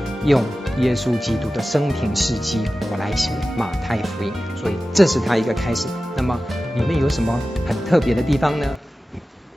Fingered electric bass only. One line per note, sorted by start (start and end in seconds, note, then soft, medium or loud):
0.22 0.33 A#1 medium
0.67 1.02 G1 medium
1.28 1.51 D2 medium
1.89 2.13 E2 loud
2.20 2.55 D#2 loud
2.67 2.78 F#2 medium
3.12 3.47 D#2 medium
3.73 3.96 F2 medium
4.04 4.27 F#2 medium
4.34 4.57 F#2 medium
4.65 5.00 F2 loud
5.12 5.23 F2 medium
5.57 5.80 F2 medium
5.88 6.11 F3 loud
6.19 6.41 F2 loud
6.49 6.60 F2 loud
6.79 6.91 G2 loud
6.95 7.06 F2 medium
7.10 7.45 C2 loud
7.56 7.67 E2 medium
8.02 8.37 C2 medium
8.63 8.76 D2 medium